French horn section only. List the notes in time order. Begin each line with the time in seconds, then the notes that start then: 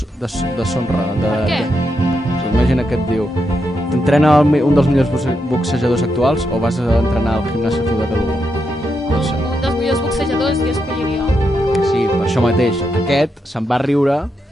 0.35 A3 C4
2.53 A3
3.08 C4
3.63 C4
4.45 D#4
4.72 D4
5.28 C4
5.83 F4
6.89 G3
7.46 A#3
8.02 A#3
8.84 D4
9.12 C4
9.65 A#3
10.21 D#4
10.75 D#4
11.30 G4
12.40 F4
13.21 G4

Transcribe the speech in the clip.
de, de sonra de, Per què? De, imagina que et diu t'entrena un dels millors boxe- boxejadors actuals o vas a entrenar al gimnasio Ciudad de Lugo? Home, Doncs- un dels millors boxejadors jo escolliria. Que sí, per això mateix. Aquest se'n va riure